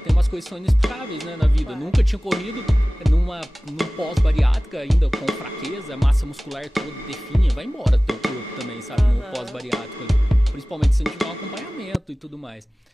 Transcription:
0.09 kick loud
0.09 closed hi-hat medium
0.46 closed hi-hat medium
0.68 kick medium
0.83 cross-stick loud
0.83 closed hi-hat medium
1.20 closed hi-hat medium
1.42 kick medium
1.58 closed hi-hat medium
1.94 kick medium
1.94 closed hi-hat medium
2.31 cross-stick loud
2.31 closed hi-hat medium
2.68 kick medium
2.68 closed hi-hat medium
3.06 kick loud
3.06 closed hi-hat medium
3.43 closed hi-hat medium
3.55 closed hi-hat medium
3.68 closed hi-hat soft
3.79 cross-stick loud
3.79 closed hi-hat medium
4.17 kick medium
4.17 closed hi-hat medium
4.39 kick medium
4.54 closed hi-hat medium
4.90 kick medium
4.90 closed hi-hat medium
5.13 cross-stick loud
5.28 cross-stick loud
5.28 closed hi-hat medium
5.65 closed hi-hat medium
6.02 kick loud
6.02 closed hi-hat medium
6.39 closed hi-hat medium
6.51 closed hi-hat medium
6.64 closed hi-hat soft
6.75 cross-stick loud
6.75 closed hi-hat medium
7.13 closed hi-hat medium
7.35 kick medium
7.50 closed hi-hat medium
7.86 kick loud
7.86 closed hi-hat medium
8.09 cross-stick medium
8.24 cross-stick loud
8.24 closed hi-hat medium
8.61 closed hi-hat medium
8.98 kick loud
8.98 closed hi-hat medium
9.35 closed hi-hat medium
9.48 closed hi-hat medium
9.60 closed hi-hat soft
9.72 cross-stick loud
9.72 closed hi-hat medium
10.09 kick medium
10.09 closed hi-hat medium
10.31 kick medium
10.46 closed hi-hat medium
10.83 kick medium
10.83 closed hi-hat medium
11.06 cross-stick medium
11.20 cross-stick loud
11.20 closed hi-hat medium
11.57 closed hi-hat medium

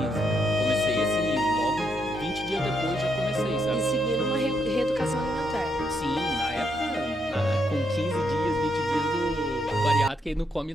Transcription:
0.00 0.15 D#2 medium
0.00 0.17 A#2 medium
0.00 0.17 G3 soft
0.00 0.96 D#4 soft
0.00 0.16 A#4 soft
0.00 3.60 D#5 soft
0.00 0.16 G5 medium
0.00 0.16 A#5 medium
0.13 2.61 G#1 soft
0.13 1.38 D#5 medium
0.96 1.78 G#3 soft
0.96 1.77 D#4 soft
0.96 1.78 C5 soft
1.37 1.79 A#5 medium
1.77 3.36 G#3 soft
1.77 3.37 D#4 soft
1.77 3.37 C5 soft
1.77 2.17 G#5 medium
2.17 2.58 G5 medium
2.57 5.04 C2 soft
2.57 2.96 F5 medium
2.96 3.37 D#5 medium
3.35 4.18 G#3 soft
3.35 4.17 D#4 soft
3.35 5.00 C5 medium
3.35 4.18 C5 soft
4.19 5.03 G#3 soft
4.19 5.78 D#4 soft
4.19 5.03 C5 soft
4.99 7.38 D#2 soft
4.99 6.18 A#4 medium
5.78 6.55 A#3 soft
5.78 6.55 D#4 soft
5.78 6.56 G4 soft
6.17 6.56 G5 medium
6.56 8.12 A#3 soft
6.56 8.12 D#4 soft
6.56 9.74 G4 soft
6.56 6.96 F5 medium
6.95 7.34 D#5 medium
7.32 9.74 G2 medium
7.32 7.71 C#5 medium
7.72 8.12 C5 medium
8.11 8.90 A#3 soft
8.11 8.92 D#4 soft
8.11 9.72 A#4 medium
8.11 8.91 A#4 soft
8.91 9.74 A#3 soft
8.91 10.08 D#4 soft
8.91 9.75 A#4 soft
9.70 10.08 G#2 soft
9.70 10.08 A#5 medium

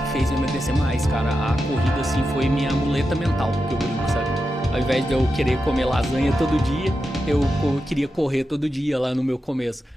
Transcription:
0.00 1.03 D3 medium
0.00 1.03 A3 medium
0.00 1.04 C4 medium
0.00 1.11 F4 loud
0.00 7.38 F4 medium
0.00 3.21 C5 medium
0.00 1.01 D5 medium
0.00 3.21 A5 medium
0.20 0.42 D2 loud
0.20 kick medium
0.20 closed hi-hat medium
0.20 tambourine medium
0.37 closed hi-hat medium
0.48 snare loud
0.48 closed hi-hat medium
0.48 tambourine medium
0.66 0.74 C2 medium
0.75 0.90 E2 medium
0.75 kick loud
0.75 open hi-hat medium
0.75 tambourine medium
0.93 1.02 D#2 loud
0.93 closed hi-hat soft
1.03 1.40 D2 loud
1.03 1.52 D3 medium
1.03 1.52 A3 medium
1.03 1.52 C4 medium
1.03 1.12 E4 medium
1.03 3.23 E5 medium
1.03 kick loud
1.03 closed hi-hat medium
1.11 1.55 F4 loud
1.31 closed hi-hat medium
1.48 1.57 D2 medium
1.48 kick loud
1.48 closed hi-hat medium
1.58 snare loud
1.58 closed hi-hat medium
1.76 1.85 F2 loud
1.76 1.83 D3 medium
1.76 1.83 A3 medium
1.76 1.83 C4 medium
1.76 1.83 F4 medium
1.86 2.62 D3 loud
1.86 2.63 A3 medium
1.86 2.63 C4 medium
1.86 2.63 F4 loud
1.86 kick loud
1.86 closed hi-hat medium
2.04 2.13 D2 loud
2.04 closed hi-hat medium
2.14 2.29 D2 medium
2.14 kick medium
2.14 closed hi-hat medium
2.42 2.56 D3 loud
2.42 kick medium
2.42 closed hi-hat medium
2.59 closed hi-hat medium
2.70 2.93 D2 medium
2.70 snare loud
2.70 closed hi-hat medium
2.98 3.12 F2 loud
2.98 kick medium
2.98 open hi-hat medium
3.15 closed hi-hat soft
3.25 3.62 G1 loud
3.25 3.74 D3 medium
3.25 3.74 G3 medium
3.25 3.74 A#3 medium
3.25 3.74 F4 loud
3.25 7.38 A#4 medium
3.25 5.45 D5 medium
3.25 7.38 G5 medium
3.25 kick loud
3.25 closed hi-hat medium
3.53 closed hi-hat medium
3.70 3.79 F1 medium
3.70 closed hi-hat medium
3.81 snare loud
3.81 closed hi-hat medium
3.98 4.07 F1 medium
3.98 4.05 D3 medium
3.98 4.05 G3 medium
3.98 4.05 A#3 medium
3.98 4.05 F4 medium
4.08 4.84 D3 medium
4.08 4.85 G3 medium
4.08 4.85 A#3 medium
4.08 4.85 F4 loud
4.08 kick loud
4.08 closed hi-hat medium
4.26 4.35 G1 medium
4.26 closed hi-hat soft
4.36 closed hi-hat medium
4.64 4.87 G1 loud
4.64 kick medium
4.64 closed hi-hat medium
4.82 closed hi-hat medium
4.92 snare loud
4.92 closed hi-hat medium
5.10 5.18 F1 medium
5.20 5.34 D2 medium
5.20 kick loud
5.20 open hi-hat medium
5.38 5.47 C#2 medium
5.38 closed hi-hat medium
5.47 5.85 C2 loud
5.47 5.96 C3 loud
5.47 5.96 G3 medium
5.47 5.96 A#3 medium
5.47 5.97 F4 loud
5.47 7.40 C5 medium
5.47 kick loud
5.47 closed hi-hat medium
5.76 closed hi-hat medium
5.93 6.02 C2 medium
5.93 kick medium
5.93 closed hi-hat medium
6.04 snare loud
6.04 closed hi-hat medium
6.20 6.30 D2 loud
6.20 6.27 C3 medium
6.20 6.28 G3 medium
6.20 6.28 A#3 medium
6.20 6.28 E4 medium
6.31 7.07 C3 loud
6.31 7.07 G3 medium
6.31 7.08 A#3 medium
6.31 7.08 F4 loud
6.31 kick loud
6.31 open hi-hat medium
6.48 6.57 C2 loud
6.48 closed hi-hat soft
6.59 6.73 C2 loud
6.59 kick loud
6.59 closed hi-hat medium
6.86 7.01 C3 loud
6.86 kick medium
6.86 closed hi-hat medium
7.04 snare medium
7.04 closed hi-hat medium
7.15 7.37 C2 medium
7.15 snare loud
7.15 closed hi-hat medium
7.32 kick medium
7.42 7.68 G1 loud
7.42 7.68 D3 medium
7.42 7.68 G3 medium
7.42 7.68 A#3 medium
7.42 7.68 F4 medium
7.42 7.68 A#4 medium
7.42 7.68 G5 medium
7.42 kick loud
7.42 crash medium

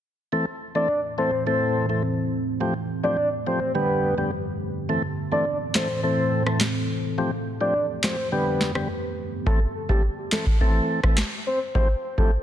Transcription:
0.32 2.59 A2 medium
0.32 0.45 E3 medium
0.32 2.59 E3 medium
0.32 0.45 A3 medium
0.32 2.59 C4 medium
0.32 0.46 C4 medium
0.32 2.59 A4 medium
0.32 0.46 A4 loud
0.75 0.88 E3 medium
0.75 0.88 A3 medium
0.75 0.88 C4 medium
0.75 0.88 A4 medium
0.75 1.01 D5 medium
1.18 1.31 E3 medium
1.18 1.31 A3 medium
1.18 1.31 C4 medium
1.18 1.31 A4 medium
1.18 1.44 C5 medium
1.47 1.86 E3 medium
1.47 1.86 A3 medium
1.47 1.86 C4 medium
1.47 1.86 A4 loud
1.47 1.87 C5 loud
1.89 2.02 E3 medium
1.89 2.03 A3 medium
1.89 2.03 C4 medium
1.89 2.03 A4 medium
2.60 3.74 F2 medium
2.60 2.74 F3 medium
2.60 3.74 F3 medium
2.60 2.74 A3 medium
2.60 3.74 A3 medium
2.60 2.74 C4 medium
2.60 4.87 G4 medium
2.60 2.74 G4 medium
3.04 3.17 F3 medium
3.04 3.17 A3 medium
3.04 3.17 C4 medium
3.04 3.17 G4 medium
3.04 3.29 D5 medium
3.47 3.60 F3 medium
3.47 3.60 A3 medium
3.47 3.60 C4 medium
3.47 3.60 G4 medium
3.47 3.72 C5 medium
3.75 4.88 G2 medium
3.75 4.14 D3 medium
3.75 4.88 D3 medium
3.75 4.15 G3 medium
3.75 4.88 B3 medium
3.75 4.15 B3 medium
3.75 4.15 G4 loud
3.75 4.15 B4 loud
4.18 4.31 D3 medium
4.18 4.31 G3 medium
4.18 4.31 B3 medium
4.18 4.31 G4 medium
4.89 7.16 A2 medium
4.89 5.02 E3 medium
4.89 7.16 E3 medium
4.89 5.02 A3 medium
4.89 7.16 C4 medium
4.89 5.03 C4 medium
4.89 7.16 A4 medium
4.89 5.03 A4 loud
5.32 5.45 E3 medium
5.32 5.45 A3 medium
5.32 5.45 C4 medium
5.32 5.45 A4 medium
5.32 5.58 D5 medium
5.75 5.88 E3 medium
5.75 5.88 A3 medium
5.75 5.88 C4 medium
5.75 5.88 A4 medium
5.75 6.01 C5 medium
5.75 snare loud
5.75 clap loud
6.03 6.43 E3 medium
6.03 6.43 A3 medium
6.03 6.43 C4 medium
6.03 6.43 A4 loud
6.03 6.44 C5 loud
6.46 6.60 E3 medium
6.46 6.60 A3 medium
6.46 6.60 C4 medium
6.46 6.60 A4 medium
6.46 cross-stick medium
6.60 snare loud
6.60 clap medium
7.18 8.31 F2 medium
7.18 7.31 F3 medium
7.18 8.31 F3 medium
7.18 7.31 A3 medium
7.18 8.31 A3 medium
7.18 7.31 C4 medium
7.18 8.31 G4 medium
7.18 7.31 G4 loud
7.61 7.74 F3 medium
7.61 7.74 A3 medium
7.61 7.74 C4 medium
7.61 7.74 G4 medium
7.61 7.86 D5 medium
8.03 8.17 F3 medium
8.03 8.17 A3 medium
8.03 8.17 C4 medium
8.03 8.17 G4 medium
8.03 8.29 C5 medium
8.03 snare loud
8.03 clap medium
8.32 9.46 G2 medium
8.32 8.72 D3 medium
8.32 9.46 D3 medium
8.32 8.72 G3 medium
8.32 8.72 B3 medium
8.32 9.46 B3 medium
8.32 8.72 G4 loud
8.32 9.46 G4 medium
8.32 8.73 B4 loud
8.61 snare medium
8.75 8.88 D3 medium
8.75 8.88 G3 medium
8.75 8.88 B3 medium
8.75 8.88 G4 medium
8.75 cross-stick medium
9.46 9.60 E3 medium
9.46 9.60 A3 medium
9.46 9.60 C4 medium
9.46 9.59 A4 medium
9.46 9.60 A4 medium
9.46 kick loud
9.89 10.02 E3 medium
9.89 10.03 A3 medium
9.89 10.03 C4 medium
9.89 10.02 G4 medium
9.89 10.03 A4 medium
9.89 kick medium
10.32 10.45 E3 medium
10.32 10.45 A3 medium
10.32 10.45 C4 medium
10.32 10.45 A4 medium
10.32 10.46 A4 medium
10.32 snare loud
10.32 clap loud
10.47 kick medium
10.61 11.00 E3 medium
10.61 11.00 A3 medium
10.61 11.00 C4 medium
10.61 11.00 A4 loud
10.61 kick medium
11.04 11.17 E3 medium
11.04 11.17 A3 medium
11.04 11.17 C4 medium
11.04 11.17 A4 medium
11.04 kick medium
11.04 cross-stick medium
11.17 snare loud
11.17 clap medium
11.47 11.59 C5 medium
11.75 11.88 F3 medium
11.75 11.88 A3 medium
11.75 11.88 C4 medium
11.75 11.88 G4 medium
11.75 11.88 C5 loud
11.75 kick loud
12.18 12.31 F3 medium
12.18 12.31 A3 medium
12.18 12.31 C4 medium
12.18 12.31 G4 medium
12.18 12.31 A4 medium
12.18 kick medium

